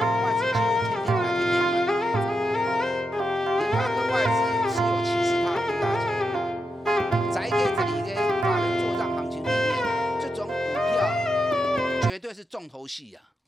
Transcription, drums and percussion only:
0.01 tabla na, tabla ge
0.28 tabla te
0.55 tabla na, tabla ge
0.81 tabla ge
1.08 tabla na, tabla ge
1.61 tabla na
2.14 tabla tin, tabla ge
2.67 tabla tin
3.20 tabla tin
3.46 tabla na
3.73 tabla tin, tabla ge
4.25 tabla na, tabla ge
4.52 tabla ge
4.78 tabla na, tabla ge
5.30 tabla te
5.43 tabla te
5.56 tabla ke
5.70 tabla te
5.82 tabla tin, tabla ge
6.35 tabla tin
6.87 tabla na
7.00 tabla ke
7.12 tabla na, tabla ge
7.52 tabla na
7.65 tabla ke
7.78 tabla na, tabla ge
8.17 tabla na
8.29 tabla ke
8.43 tabla na, tabla ge
8.95 tabla na
9.46 tabla tin, tabla ge
9.72 tabla na
9.85 tabla ke
9.98 tabla tin
10.49 tabla tin
10.75 tabla na
11.01 tabla tin, tabla ge
11.52 tabla te
11.65 tabla te
11.78 tabla ke
11.90 tabla te
12.03 tabla na, tabla ge

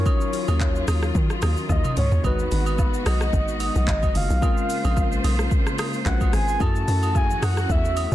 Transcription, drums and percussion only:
0.06 kick, high agogo, shaker
0.21 shaker
0.33 open hi-hat, shaker
0.48 high agogo, shaker
0.60 kick, clap, low woodblock, shaker
0.75 shaker
0.88 cross-stick, open hi-hat, high agogo, shaker
1.03 cross-stick, shaker
1.15 kick, shaker
1.30 cross-stick, shaker
1.42 cross-stick, open hi-hat, high agogo, shaker
1.57 shaker
1.69 kick, high tom, low woodblock, shaker
1.84 mid tom, high agogo, shaker
1.97 mid tom, open hi-hat, shaker
2.12 floor tom, shaker
2.24 kick, high agogo, shaker
2.39 shaker
2.52 open hi-hat, shaker
2.66 high agogo, shaker
2.79 kick, low woodblock, shaker
2.94 shaker
3.06 cross-stick, open hi-hat, high agogo, shaker
3.21 cross-stick, shaker
3.33 kick, shaker
3.48 shaker
3.60 open hi-hat, high agogo, shaker
3.75 shaker
3.88 kick, clap, low woodblock, shaker
4.03 kick, high agogo, shaker
4.15 open hi-hat, shaker
4.30 shaker
4.42 kick, high agogo, shaker
4.57 shaker
4.70 open hi-hat, shaker
4.84 high agogo, shaker
4.97 kick, low woodblock, shaker
5.12 shaker
5.24 open hi-hat, high agogo, shaker
5.39 cross-stick, shaker
5.51 kick, shaker
5.67 cross-stick, shaker
5.78 cross-stick, open hi-hat, high agogo, shaker
5.93 shaker
6.06 kick, clap, low woodblock, shaker
6.21 kick, high agogo, shaker
6.33 cross-stick, open hi-hat, shaker
6.48 shaker
6.60 kick, high agogo, shaker
6.76 shaker
6.88 open hi-hat, shaker
7.03 high agogo, shaker
7.15 kick, low woodblock, shaker
7.30 shaker
7.42 cross-stick, open hi-hat, high agogo, shaker
7.57 cross-stick, shaker
7.70 kick, shaker
7.85 shaker
7.97 open hi-hat, high agogo, shaker
8.12 shaker

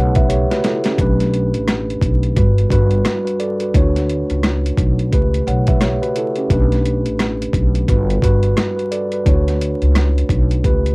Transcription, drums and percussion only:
0.15 kick, closed hi-hat
0.30 closed hi-hat
0.51 snare, closed hi-hat
0.64 snare, closed hi-hat
0.84 snare, closed hi-hat
0.98 kick, closed hi-hat
1.20 snare, closed hi-hat
1.34 closed hi-hat
1.54 closed hi-hat
1.68 cross-stick, snare, closed hi-hat
1.90 closed hi-hat
2.01 kick, closed hi-hat
2.23 closed hi-hat
2.37 kick, closed hi-hat
2.58 closed hi-hat
2.70 kick, closed hi-hat
2.91 closed hi-hat
3.05 cross-stick, snare, closed hi-hat
3.27 closed hi-hat
3.40 closed hi-hat
3.60 closed hi-hat
3.74 kick, closed hi-hat
3.96 snare, closed hi-hat
4.09 closed hi-hat
4.30 closed hi-hat
4.43 cross-stick, snare, closed hi-hat
4.66 closed hi-hat
4.77 kick, closed hi-hat
4.99 closed hi-hat
5.12 kick, closed hi-hat
5.34 closed hi-hat
5.48 closed hi-hat
5.67 kick, closed hi-hat
5.81 cross-stick, snare, closed hi-hat
6.03 closed hi-hat
6.16 closed hi-hat
6.36 closed hi-hat
6.50 kick, closed hi-hat
6.72 snare, closed hi-hat
6.85 closed hi-hat
7.06 closed hi-hat
7.19 cross-stick, snare, closed hi-hat
7.42 closed hi-hat
7.53 kick, closed hi-hat
7.75 closed hi-hat
7.88 kick, closed hi-hat
8.10 closed hi-hat
8.22 kick, closed hi-hat
8.43 closed hi-hat
8.57 cross-stick, snare, closed hi-hat
8.79 closed hi-hat
8.92 closed hi-hat
9.12 closed hi-hat
9.26 kick, closed hi-hat
9.48 snare, closed hi-hat
9.61 closed hi-hat
9.82 closed hi-hat
9.95 cross-stick, snare, closed hi-hat
10.18 closed hi-hat
10.29 kick, closed hi-hat
10.51 closed hi-hat
10.64 kick, closed hi-hat
10.86 closed hi-hat

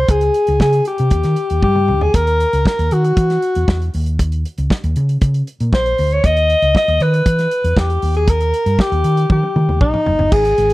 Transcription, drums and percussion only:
0.08 kick, closed hi-hat
0.21 closed hi-hat
0.34 closed hi-hat
0.47 closed hi-hat
0.60 kick, snare
0.73 closed hi-hat
0.85 closed hi-hat
0.98 closed hi-hat
1.11 kick, closed hi-hat
1.23 snare, closed hi-hat
1.36 closed hi-hat
1.50 closed hi-hat
1.62 kick, high tom
1.76 mid tom
1.88 mid tom
2.01 floor tom
2.14 kick, closed hi-hat
2.27 closed hi-hat
2.40 closed hi-hat
2.53 closed hi-hat
2.65 kick, snare
2.79 closed hi-hat
2.91 closed hi-hat
3.04 closed hi-hat
3.17 kick, closed hi-hat
3.30 snare, closed hi-hat
3.42 closed hi-hat
3.55 closed hi-hat
3.68 kick, snare
3.82 closed hi-hat
3.94 open hi-hat
4.06 closed hi-hat
4.19 kick, closed hi-hat
4.32 closed hi-hat
4.45 closed hi-hat
4.58 closed hi-hat
4.70 kick, snare
4.84 closed hi-hat
4.96 closed hi-hat
5.09 closed hi-hat
5.21 kick, closed hi-hat
5.34 closed hi-hat
5.47 closed hi-hat
5.60 closed hi-hat
5.73 kick, snare
5.86 closed hi-hat
5.98 open hi-hat
6.11 closed hi-hat
6.24 kick, closed hi-hat
6.37 closed hi-hat
6.50 closed hi-hat
6.62 closed hi-hat
6.75 kick, snare
6.88 closed hi-hat
7.00 closed hi-hat
7.14 closed hi-hat
7.26 kick, closed hi-hat
7.39 snare, closed hi-hat
7.51 closed hi-hat
7.65 closed hi-hat
7.77 kick, snare
7.90 closed hi-hat
8.02 open hi-hat
8.14 closed hi-hat
8.28 kick, closed hi-hat
8.41 closed hi-hat
8.54 closed hi-hat
8.66 closed hi-hat
8.79 kick, snare
8.92 closed hi-hat
9.04 closed hi-hat
9.17 closed hi-hat
9.30 kick, high tom
9.43 high tom
9.56 mid tom
9.69 mid tom
9.81 kick, mid tom
9.94 mid tom
10.06 floor tom
10.19 floor tom
10.32 kick, crash
10.45 closed hi-hat
10.58 closed hi-hat
10.70 closed hi-hat

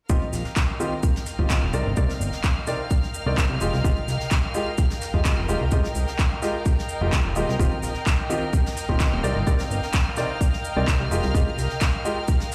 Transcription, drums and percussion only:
0.09 kick, shaker
0.22 closed hi-hat
0.33 snare, shaker
0.45 snare
0.56 kick, snare, clap, shaker
0.80 shaker
1.03 kick, shaker
1.16 snare
1.26 snare, shaker
1.39 kick
1.49 kick, snare, clap, shaker
1.73 shaker
1.97 kick, shaker
2.09 snare
2.21 shaker
2.32 snare
2.44 kick, snare, clap, shaker
2.67 snare, shaker
2.90 kick, shaker
3.03 snare
3.14 shaker
3.38 kick, snare, clap, shaker
3.61 shaker
3.73 snare
3.84 kick, shaker
3.96 closed hi-hat
4.08 snare, shaker
4.20 snare
4.31 kick, snare, clap, shaker
4.54 shaker
4.78 kick, shaker
4.90 snare
5.01 snare, shaker
5.14 kick
5.25 kick, snare, clap, shaker
5.49 shaker
5.71 kick, shaker
5.84 snare
5.95 shaker
6.08 snare
6.19 kick, snare, clap, shaker
6.42 snare, shaker
6.65 kick, shaker
6.79 snare
6.89 shaker
7.12 kick, snare, clap, shaker
7.36 shaker
7.49 snare
7.60 kick, shaker
7.71 closed hi-hat
7.83 snare, shaker
7.94 snare
8.06 kick, snare, clap, shaker
8.30 shaker
8.53 kick, shaker
8.66 snare
8.76 snare, shaker
8.89 kick
9.00 kick, snare, clap, shaker
9.24 shaker
9.47 kick, shaker
9.59 snare
9.71 shaker
9.83 snare
9.93 kick, snare, clap, shaker
10.16 snare, shaker
10.41 kick, shaker
10.53 snare
10.64 shaker
10.88 kick, snare, clap, shaker
11.12 shaker
11.23 snare
11.35 kick, shaker
11.47 closed hi-hat
11.58 snare, shaker
11.70 snare
11.81 kick, snare, clap, shaker
12.05 shaker
12.28 kick, shaker
12.40 snare
12.52 snare

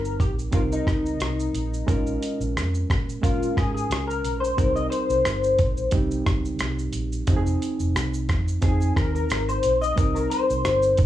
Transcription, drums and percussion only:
0.05 shaker
0.20 kick, closed hi-hat, shaker
0.39 shaker
0.52 kick, closed hi-hat, shaker
0.72 shaker
0.87 kick, cross-stick, closed hi-hat, shaker
1.06 shaker
1.20 cross-stick, closed hi-hat, shaker
1.40 shaker
1.55 closed hi-hat, shaker
1.74 shaker
1.88 kick, closed hi-hat, shaker
2.07 shaker
2.23 closed hi-hat, shaker
2.41 shaker
2.57 cross-stick, closed hi-hat, shaker
2.74 shaker
2.90 kick, cross-stick, closed hi-hat, shaker
3.09 shaker
3.23 kick, closed hi-hat, shaker
3.43 shaker
3.57 kick, cross-stick, closed hi-hat, shaker
3.77 shaker
3.91 cross-stick, closed hi-hat, shaker
4.10 shaker
4.25 closed hi-hat, shaker
4.44 shaker
4.58 kick, closed hi-hat, shaker
4.76 shaker
4.92 closed hi-hat, shaker
5.10 shaker
5.25 cross-stick, closed hi-hat, shaker
5.44 shaker
5.59 kick, closed hi-hat, shaker
5.77 shaker
5.91 kick, closed hi-hat, shaker
6.11 shaker
6.26 kick, cross-stick, closed hi-hat, shaker
6.45 shaker
6.59 cross-stick, closed hi-hat, shaker
6.79 shaker
6.93 closed hi-hat, shaker
7.12 shaker
7.27 kick, closed hi-hat, shaker
7.46 shaker
7.62 closed hi-hat, shaker
7.80 shaker
7.81 shaker
7.96 cross-stick, closed hi-hat, shaker
8.14 shaker
8.29 kick, cross-stick, closed hi-hat, shaker
8.48 shaker
8.61 kick, closed hi-hat, shaker
8.80 shaker
8.96 kick, cross-stick, closed hi-hat, shaker
9.15 shaker
9.29 cross-stick, closed hi-hat, shaker
9.49 shaker
9.63 closed hi-hat, shaker
9.82 shaker
9.83 shaker
9.98 kick, closed hi-hat, shaker
10.16 shaker
10.17 shaker
10.31 closed hi-hat, shaker
10.50 shaker
10.65 cross-stick, closed hi-hat, shaker
10.82 shaker
10.97 kick, closed hi-hat, shaker
11.01 shaker

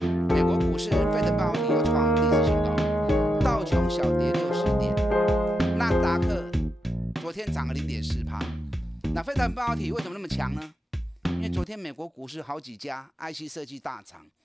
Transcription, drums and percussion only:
0.29 kick, closed hi-hat
0.60 kick, closed hi-hat
0.92 kick, closed hi-hat
1.23 closed hi-hat
1.55 snare, closed hi-hat
1.86 closed hi-hat
2.17 closed hi-hat
2.47 kick, closed hi-hat
2.78 snare, closed hi-hat
3.09 kick, closed hi-hat
3.41 kick, closed hi-hat
3.72 kick, closed hi-hat
4.03 closed hi-hat
4.34 snare, closed hi-hat
4.66 kick, closed hi-hat
4.97 kick, closed hi-hat
5.28 kick, closed hi-hat
5.60 snare, closed hi-hat
5.91 kick, closed hi-hat
6.22 kick, closed hi-hat
6.53 kick, closed hi-hat
6.85 closed hi-hat
7.16 snare, closed hi-hat
7.47 closed hi-hat
7.79 closed hi-hat
8.10 kick, closed hi-hat
8.41 snare, closed hi-hat
8.73 kick, closed hi-hat
9.04 kick, closed hi-hat
9.36 kick, closed hi-hat
9.67 closed hi-hat
9.99 snare, closed hi-hat
10.30 closed hi-hat
10.62 closed hi-hat
10.93 kick, closed hi-hat
11.25 snare, closed hi-hat
11.57 kick, closed hi-hat

